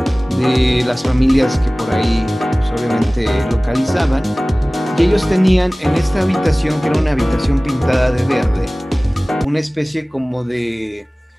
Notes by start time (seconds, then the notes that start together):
Already playing: E3 A#3 C#4 F#4
0.06 kick, snare, closed hi-hat, shaker
0.19 closed hi-hat
0.31 F#2, open hi-hat, shaker
0.43 E3 A#3 C#4 F#4, closed hi-hat, high woodblock, shaker
0.55 F#1, kick, closed hi-hat, shaker
0.69 A#1, closed hi-hat
0.80 open hi-hat, shaker
0.93 closed hi-hat, shaker
1.05 kick, snare, closed hi-hat, shaker
1.18 F#1, closed hi-hat
1.29 F#1, open hi-hat, high woodblock, shaker
1.42 D#3 G#3 B3 F#4, closed hi-hat, shaker
1.54 G#1, kick, closed hi-hat, shaker
1.67 closed hi-hat
1.79 open hi-hat, high woodblock, shaker
1.91 F#2 D#3 G#3 B3 F#4, closed hi-hat, shaker
2.03 kick, snare, closed hi-hat, shaker
2.16 closed hi-hat
2.28 G#2, open hi-hat, shaker
2.40 D#3 G#3 B3 F#4, closed hi-hat, high woodblock, shaker
2.52 G#1, kick, closed hi-hat, shaker
2.66 closed hi-hat
2.77 open hi-hat, shaker
2.89 G#2 D#3 G#3 B3 F#4, closed hi-hat, shaker
3.02 G#2, kick, snare, closed hi-hat, shaker
3.15 closed hi-hat
3.25 C#2 D#3 G#3 B3 D#4, open hi-hat, high woodblock, shaker
3.39 closed hi-hat, shaker
3.51 G#1, kick, closed hi-hat, shaker
3.64 closed hi-hat
3.75 open hi-hat, high woodblock, shaker
3.88 F#2 D#3 G#3 B3 F#4, closed hi-hat, shaker
4.00 kick, snare, closed hi-hat, shaker
4.13 closed hi-hat
4.24 G#2, open hi-hat, shaker
4.37 D#3 G#3 B3 F#4, closed hi-hat, high woodblock, shaker
4.49 G#1, kick, closed hi-hat, shaker
4.62 C#2, closed hi-hat
4.73 D#3 G#3 B3 F#4, open hi-hat, shaker
4.86 D#3 G#3 B3 F#4, snare, closed hi-hat, shaker
4.97 D#3 G#3 B3 A#4, kick, snare, closed hi-hat, shaker
5.11 G#1, closed hi-hat
5.22 G#1, open hi-hat, high woodblock, shaker
5.36 closed hi-hat, shaker
5.47 F#1, kick, closed hi-hat, shaker
5.60 closed hi-hat
5.72 open hi-hat, high woodblock, shaker
5.84 E2 E3 A#3 C#4 F#4, closed hi-hat, shaker
5.96 kick, snare, closed hi-hat, shaker
6.09 closed hi-hat
6.21 F#2, open hi-hat, shaker
6.34 E3 A#3 C#4 F#4, closed hi-hat, high woodblock, shaker
6.46 F#1, kick, closed hi-hat, shaker
6.59 closed hi-hat
6.70 open hi-hat, shaker
6.83 F#2 E3 A#3 C#4 F#4, closed hi-hat, shaker
6.94 F#2, kick, snare, closed hi-hat, shaker
7.08 closed hi-hat
7.18 A#1 E3 A#3 C#4 E4, open hi-hat, high woodblock, shaker
7.32 closed hi-hat, shaker
7.44 F#1, kick, closed hi-hat, shaker
7.57 closed hi-hat
7.69 open hi-hat, high woodblock, shaker
7.81 E2 E3 A#3 C#4 F#4, closed hi-hat, shaker
7.93 kick, snare, closed hi-hat, shaker
8.06 closed hi-hat
8.17 F#2, open hi-hat, shaker
8.30 E3 A#3 C#4 F#4, closed hi-hat, high woodblock, shaker
8.42 F#1, kick, closed hi-hat, shaker
8.55 A#1, closed hi-hat
8.67 open hi-hat, shaker
8.80 closed hi-hat, shaker
8.92 kick, snare, closed hi-hat, shaker
9.04 F#1, closed hi-hat
9.16 F#1, open hi-hat, high woodblock, shaker
9.29 D#3 G#3 B3 F#4, closed hi-hat, shaker
9.41 G#1, kick, closed hi-hat, shaker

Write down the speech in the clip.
de las familias que por ahí, pues obviamente localizaban, y ellos tenían en esta habitación, que era una habitación pintada de verde, una especie como de